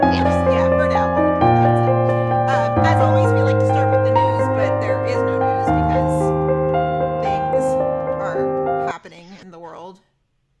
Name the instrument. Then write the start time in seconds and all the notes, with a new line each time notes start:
grand piano
0.02 F2 G#5
0.25 D5
0.46 C5
0.72 D5
0.95 G#5
1.17 D#4 D5
1.41 A#2 G5
1.65 D5
1.87 C5
2.09 D5
2.31 G5
2.53 D5
2.76 G#2 G5
3.00 C5
3.24 A#4
3.47 C5
3.69 G5
3.92 C5
4.16 A#5
4.39 C4 C5
4.63 D5
4.88 C5
5.14 C4 A#4
5.41 G5
5.67 D#2 F5
5.95 C5
6.20 G4
6.48 C5
6.74 F5
7.00 C5
7.25 G5
7.53 C4 C5
7.80 D5
8.07 C5
8.35 C4 G4
8.66 F5